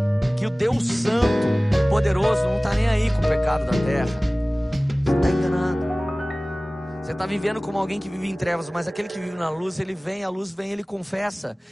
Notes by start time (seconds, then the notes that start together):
Already playing: G#2 A#4 D5
0.22 B2, brush sweep, snare
0.71 A#2, hi-hat pedal
0.89 snare
1.05 snare
1.22 G#2 F#3 A#3 B3 D#4 G#4 B4, brush sweep, kick, snare, crash
1.71 C#2 A#4 C#5, snare, hi-hat pedal
2.21 B1 B4 D#5, brush sweep, snare
2.72 G#1, snare, hi-hat pedal
3.07 snare
3.21 A#1 A#4 D#5, brush sweep, snare
3.71 B1 F3 G#3 A#3 D#4, snare, hi-hat pedal
4.07 snare
4.22 A#1, brush sweep, snare
4.72 C#2, hi-hat pedal, high tom
4.89 mid tom
5.06 D#2 F#3 A#3 C#4 F4, mid tom
5.22 D#2 D#3 C#4 F#4, kick, crash
5.57 cymbal swell
5.74 A#4
5.82 D#5
5.90 F#5
5.99 A#5
6.08 D#6
6.19 F#6
6.30 A#6